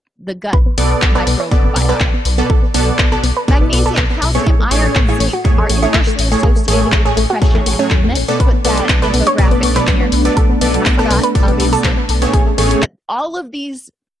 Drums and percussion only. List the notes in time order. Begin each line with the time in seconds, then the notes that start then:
0.53 kick
0.78 open hi-hat
1.02 kick, clap
1.27 open hi-hat
1.51 kick
1.76 open hi-hat
2.00 kick, clap
2.25 open hi-hat
2.50 kick
2.74 open hi-hat
2.99 kick, clap
3.24 open hi-hat
3.48 kick
3.73 open hi-hat
3.97 kick, clap
4.22 open hi-hat
4.47 kick
4.71 open hi-hat
4.95 kick, clap
5.20 open hi-hat
5.45 kick
5.70 open hi-hat
5.94 kick, clap
6.19 open hi-hat
6.43 kick
6.68 open hi-hat
6.92 kick, clap
7.17 open hi-hat
7.42 kick
7.54 clap
7.66 open hi-hat
7.90 kick, clap
8.15 open hi-hat
8.40 kick, closed hi-hat
8.65 open hi-hat
8.78 closed hi-hat
8.89 kick, clap, closed hi-hat
9.14 open hi-hat
9.27 closed hi-hat
9.38 kick, closed hi-hat
9.51 closed hi-hat
9.63 open hi-hat
9.76 closed hi-hat
9.87 kick, clap, closed hi-hat
10.12 open hi-hat
10.25 closed hi-hat
10.37 kick, closed hi-hat
10.61 open hi-hat
10.74 closed hi-hat
10.86 kick, clap, closed hi-hat
11.11 open hi-hat
11.23 closed hi-hat
11.35 kick, closed hi-hat
11.48 closed hi-hat
11.60 open hi-hat
11.73 closed hi-hat
11.84 kick, clap, closed hi-hat
12.09 open hi-hat
12.22 closed hi-hat
12.33 kick, closed hi-hat
12.58 open hi-hat
12.71 closed hi-hat
12.82 kick, clap, closed hi-hat